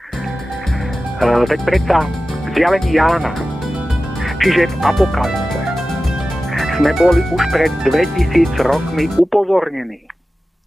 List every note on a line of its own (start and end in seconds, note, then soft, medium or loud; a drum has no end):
0.12 0.36 C2 medium
0.12 0.64 C3 soft
0.12 0.29 G3 soft
0.12 0.29 B3 soft
0.12 0.25 E4 medium
0.12 0.29 E4 soft
0.12 0.26 B4 medium
0.12 0.25 C5 medium
0.12 0.24 G5 medium
0.12 pandeiro medium
0.12 surdo medium
0.26 0.50 B4 soft
0.26 0.51 C5 soft
0.26 0.49 G5 soft
0.26 pandeiro soft
0.39 0.65 G3 soft
0.39 0.65 B3 soft
0.39 0.65 E4 soft
0.39 pandeiro medium
0.39 surdo soft
0.50 0.78 B4 medium
0.50 0.79 C5 medium
0.50 0.78 G5 medium
0.50 pandeiro medium
0.50 surdo soft
0.66 1.12 C2 medium
0.66 1.18 G2 medium
0.66 pandeiro medium
0.66 surdo medium
0.79 1.17 G3 medium
0.79 1.17 B3 medium
0.79 1.17 E4 medium
0.79 0.92 B4 soft
0.79 0.91 C5 soft
0.79 0.92 G5 soft
0.79 pandeiro soft
0.92 1.05 E4 soft
0.92 1.04 B4 soft
0.92 1.05 C5 soft
0.92 1.03 G5 medium
0.92 pandeiro medium
1.04 1.19 B4 soft
1.04 1.20 C5 medium
1.04 1.18 G5 medium
1.04 pandeiro medium
1.04 surdo soft
1.20 1.44 C2 medium
1.20 1.72 C3 medium
1.20 1.56 G3 medium
1.20 1.57 A3 soft
1.20 1.57 E4 medium
1.20 1.33 A4 medium
1.20 1.33 C5 medium
1.20 1.33 E5 medium
1.20 1.32 G5 medium
1.20 pandeiro medium
1.20 surdo medium
1.34 1.46 C5 soft
1.34 1.46 E5 soft
1.34 1.46 G5 soft
1.34 pandeiro soft
1.46 1.70 C2 medium
1.46 muted cavaquinho stroke soft
1.46 pandeiro medium
1.59 1.96 G3 medium
1.59 1.96 A3 medium
1.59 1.96 E4 medium
1.59 1.87 C5 medium
1.59 1.86 E5 medium
1.59 1.86 G5 medium
1.59 pandeiro medium
1.59 surdo soft
1.74 2.20 E2 medium
1.74 2.25 C3 soft
1.74 pandeiro medium
1.74 surdo medium
1.88 2.00 C5 soft
1.88 2.00 E5 soft
1.88 2.01 G5 soft
1.88 pandeiro soft
2.00 2.17 G3 soft
2.00 2.17 A3 soft
2.00 2.17 E4 soft
2.00 2.13 A4 medium
2.00 2.14 C5 medium
2.00 2.13 E5 medium
2.00 2.12 G5 medium
2.00 pandeiro medium
2.00 surdo soft
2.13 2.27 C5 soft
2.13 2.27 E5 soft
2.13 2.26 G5 soft
2.13 pandeiro medium
2.28 2.51 D2 medium
2.28 2.80 D3 soft
2.28 2.38 A3 medium
2.28 2.38 C4 medium
2.28 2.41 D4 medium
2.28 2.38 F#4 medium
2.28 2.41 C5 medium
2.28 2.41 D5 medium
2.28 2.41 F#5 medium
2.28 pandeiro medium
2.28 surdo medium
2.42 2.79 A3 medium
2.42 2.79 C4 medium
2.42 2.79 F#4 medium
2.42 2.68 C5 soft
2.42 2.67 D5 soft
2.42 2.66 F#5 soft
2.42 pandeiro soft
2.55 pandeiro medium
2.55 surdo soft
2.67 2.95 C5 medium
2.67 2.94 D5 medium
2.67 2.94 F#5 medium
2.67 pandeiro medium
2.67 surdo soft
2.82 3.28 D2 medium
2.82 3.34 A2 soft
2.82 3.08 A3 soft
2.82 3.08 C4 medium
2.82 3.08 F#4 medium
2.82 pandeiro medium
2.82 surdo medium
2.96 3.07 C5 soft
2.96 3.08 D5 soft
2.96 3.08 F#5 soft
2.96 pandeiro soft
3.07 3.21 D4 soft
3.07 3.21 C5 soft
3.07 3.20 D5 medium
3.07 3.19 F#5 soft
3.07 pandeiro medium
3.20 3.58 G3 medium
3.20 3.58 B3 medium
3.20 3.58 E4 medium
3.20 3.35 C5 medium
3.20 3.34 D5 medium
3.20 3.34 F#5 medium
3.20 pandeiro soft
3.20 surdo soft
3.35 3.59 D2 medium
3.35 3.87 D3 medium
3.35 3.48 D4 medium
3.35 3.49 G4 medium
3.35 3.49 B4 medium
3.35 3.48 E5 medium
3.35 pandeiro medium
3.35 surdo soft
3.49 3.60 G4 soft
3.49 3.61 B4 soft
3.49 3.61 E5 soft
3.49 pandeiro soft
3.61 3.85 D2 medium
3.61 4.12 G3 medium
3.61 4.12 B3 medium
3.61 4.12 E4 medium
3.61 3.89 B4 medium
3.61 muted cavaquinho stroke soft
3.61 pandeiro medium
3.74 4.02 G4 medium
3.74 4.02 B4 medium
3.74 4.01 E5 medium
3.74 pandeiro medium
3.74 surdo soft
3.90 4.36 D2 medium
3.90 4.41 D3 soft
3.90 3.95 B4 medium
3.90 pandeiro medium
3.90 surdo medium
4.03 4.15 G4 soft
4.03 4.16 B4 soft
4.03 4.15 C5 medium
4.03 4.16 E5 soft
4.03 pandeiro soft
4.15 4.33 G3 soft
4.15 4.33 B3 soft
4.15 4.28 D4 medium
4.15 4.34 E4 medium
4.15 4.28 G4 medium
4.15 4.41 B4 medium
4.15 4.27 B4 medium
4.15 4.26 E5 medium
4.15 pandeiro medium
4.27 4.42 G4 soft
4.27 4.42 B4 soft
4.27 4.41 E5 soft
4.27 pandeiro medium
4.42 4.82 C2 medium
4.42 4.95 C3 medium
4.42 4.69 G3 medium
4.42 4.69 B3 medium
4.42 4.55 E4 medium
4.42 4.69 E4 medium
4.42 4.56 B4 medium
4.42 4.56 C5 medium
4.42 4.81 C5 medium
4.42 4.55 G5 medium
4.42 pandeiro medium
4.42 shaker medium
4.42 surdo medium
4.56 4.68 B4 soft
4.56 4.68 C5 soft
4.56 4.68 G5 soft
4.56 pandeiro soft
4.56 shaker soft
4.69 muted cavaquinho stroke soft
4.69 pandeiro medium
4.69 shaker medium
4.69 surdo soft
4.80 4.94 G2 medium
4.80 5.05 G3 medium
4.80 5.05 B3 medium
4.80 5.06 E4 medium
4.80 5.22 B4 medium
4.80 5.21 C5 medium
4.80 5.25 D5 medium
4.80 5.21 G5 medium
4.80 pandeiro medium
4.80 shaker medium
4.80 surdo soft
4.96 5.48 G2 medium
4.96 5.42 G2 medium
4.96 pandeiro medium
4.96 shaker medium
4.96 surdo loud
5.10 5.33 G3 medium
5.10 5.33 B3 medium
5.10 5.34 E4 medium
5.10 pandeiro soft
5.10 shaker soft
5.21 5.35 E4 soft
5.21 5.33 B4 medium
5.21 5.35 C5 soft
5.21 5.61 E5 medium
5.21 5.32 G5 soft
5.21 pandeiro medium
5.21 shaker medium
5.34 5.86 G3 medium
5.34 5.86 A3 medium
5.34 5.86 E4 medium
5.34 5.48 B4 medium
5.34 5.49 C5 soft
5.34 5.48 G5 medium
5.34 pandeiro medium
5.34 shaker medium
5.34 surdo soft
5.49 5.85 C2 medium
5.49 6.01 C3 medium
5.49 5.62 A4 medium
5.49 5.63 C5 medium
5.49 5.63 E5 medium
5.49 5.63 G5 medium
5.49 pandeiro medium
5.49 shaker medium
5.49 surdo medium
5.64 5.75 C5 soft
5.64 5.76 E5 soft
5.64 5.72 F5 medium
5.64 5.76 G5 soft
5.64 pandeiro soft
5.64 shaker soft
5.76 6.05 C5 medium
5.76 muted cavaquinho stroke soft
5.76 pandeiro medium
5.76 shaker medium
5.89 6.01 E2 medium
5.89 6.26 G3 medium
5.89 6.26 A3 medium
5.89 6.26 E4 medium
5.89 6.17 C5 medium
5.89 6.16 E5 medium
5.89 6.16 G5 medium
5.89 pandeiro medium
5.89 shaker medium
5.89 surdo soft
6.04 6.39 C2 medium
6.04 6.55 C3 medium
6.04 6.18 C5 medium
6.04 pandeiro medium
6.04 shaker medium
6.04 surdo medium
6.18 6.29 C5 soft
6.18 6.31 D5 medium
6.18 6.30 E5 soft
6.18 6.30 G5 soft
6.18 pandeiro soft
6.18 shaker soft
6.30 6.46 G3 soft
6.30 6.47 A3 medium
6.30 6.47 E4 medium
6.30 6.43 A4 medium
6.30 6.43 C5 medium
6.30 6.39 C5 medium
6.30 6.42 E5 medium
6.30 6.41 G5 medium
6.30 pandeiro medium
6.30 shaker medium
6.30 surdo soft
6.42 6.58 C2 medium
6.42 6.57 C5 soft
6.42 6.56 E5 soft
6.42 6.56 G5 soft
6.42 pandeiro medium
6.42 shaker medium
6.57 6.97 D2 medium
6.57 7.09 D3 medium
6.57 6.66 A3 medium
6.57 6.66 C4 soft
6.57 6.70 D4 medium
6.57 6.66 F#4 medium
6.57 6.71 C5 medium
6.57 6.71 D5 medium
6.57 6.96 E5 medium
6.57 6.70 F#5 medium
6.57 pandeiro medium
6.57 shaker medium
6.57 surdo medium
6.71 7.08 A3 medium
6.71 7.08 C4 soft
6.71 7.08 F#4 medium
6.71 6.83 C5 soft
6.71 6.83 D5 soft
6.71 6.83 F#5 soft
6.71 pandeiro soft
6.71 shaker soft
6.84 muted cavaquinho stroke soft
6.84 pandeiro medium
6.84 surdo soft
6.96 7.09 A1 medium
6.96 7.38 C5 soft
6.96 7.37 D5 medium
6.96 7.37 F#5 medium
6.96 7.35 F#5 medium
6.96 pandeiro medium
6.96 shaker medium
6.96 surdo soft
7.11 7.58 A1 medium
7.11 7.62 A2 soft
7.11 7.46 A3 medium
7.11 7.46 C4 soft
7.11 7.46 F#4 medium
7.11 pandeiro medium
7.11 shaker medium
7.11 surdo loud
7.26 pandeiro soft
7.26 shaker soft
7.38 7.51 D4 soft
7.38 7.51 C5 soft
7.38 7.50 D5 soft
7.38 7.49 F#5 medium
7.38 7.80 G5 medium
7.38 pandeiro medium
7.50 7.65 C5 soft
7.50 7.64 D5 medium
7.50 7.64 F#5 medium
7.50 pandeiro medium
7.50 shaker medium
7.50 surdo soft
7.65 8.00 D2 medium
7.65 8.17 D3 medium
7.65 7.81 B3 medium
7.65 7.78 D4 medium
7.65 7.81 E4 medium
7.65 7.82 G4 medium
7.65 7.78 G4 medium
7.65 7.78 B4 medium
7.65 7.78 E5 medium
7.65 pandeiro medium
7.65 shaker medium
7.65 surdo soft
7.79 7.91 G4 soft
7.79 7.91 B4 soft
7.79 7.91 E5 soft
7.79 7.93 A5 medium
7.79 pandeiro soft
7.79 shaker soft
7.91 8.01 B3 medium
7.91 8.01 E4 medium
7.91 8.01 G4 medium
7.91 8.43 G5 medium
7.91 muted cavaquinho stroke soft
7.91 pandeiro medium
7.91 shaker medium
8.03 8.16 D2 medium
8.03 8.41 B3 medium
8.03 8.41 E4 medium
8.03 8.41 G4 medium
8.03 8.31 G4 medium
8.03 8.31 B4 medium
8.03 8.30 E5 medium
8.03 pandeiro medium
8.03 shaker medium
8.03 surdo soft
8.18 8.53 D2 medium
8.18 8.70 D3 medium
8.18 pandeiro medium
8.18 shaker medium
8.18 surdo loud
8.33 8.44 G4 soft
8.33 8.44 B4 soft
8.33 8.45 E5 soft
8.33 pandeiro soft
8.33 shaker soft
8.44 8.70 B3 medium
8.44 8.57 D4 medium
8.44 8.70 E4 soft
8.44 8.58 G4 medium
8.44 8.71 G4 medium
8.44 8.57 B4 medium
8.44 8.56 E5 medium
8.44 pandeiro medium
8.44 shaker medium
8.57 8.72 D2 medium
8.57 8.71 G4 soft
8.57 8.71 B4 soft
8.57 8.70 E5 soft
8.57 pandeiro medium
8.57 shaker medium
8.71 9.10 E2 medium
8.71 9.19 E3 medium
8.71 8.81 B3 medium
8.71 8.81 C4 medium
8.71 8.84 E4 medium
8.71 8.81 G4 medium
8.71 8.85 B4 medium
8.71 8.85 C5 medium
8.71 8.85 E5 medium
8.71 pandeiro medium
8.71 shaker medium
8.71 surdo medium
8.86 9.19 B3 medium
8.86 9.19 C4 medium
8.86 9.19 G4 medium
8.86 8.97 B4 soft
8.86 8.96 C5 soft
8.86 8.97 E5 soft
8.86 pandeiro soft
8.86 shaker soft
8.98 muted cavaquinho stroke soft
8.98 pandeiro medium
8.98 shaker medium
8.98 surdo soft
9.10 9.19 G2 medium
9.10 9.19 B4 medium
9.10 9.19 C5 medium
9.10 9.19 E5 medium
9.10 pandeiro medium
9.10 shaker medium
9.10 surdo soft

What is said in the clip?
veď predsa zjavení Jána Čiže v apokalypse sme boli už pred 2000 rokmi upozornení,